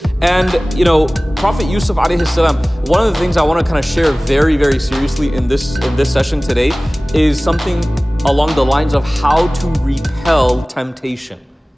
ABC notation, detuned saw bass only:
X:1
M:4/4
L:1/16
Q:"Swing 16ths" 1/4=135
K:Em
V:1 name="Detuned saw bass" clef=bass
E,,,16- | E,,,3 B,,,4- B,,, E,,,2 E,,,4- E,,, z | E,,,16- | E,,,3 B,,,4- B,,, E,,,2 B,,,2 E,,,4 |
A,,,16- | A,,,3 E,,,4- E,,, A,,,2 A,,,4- A,,, z |]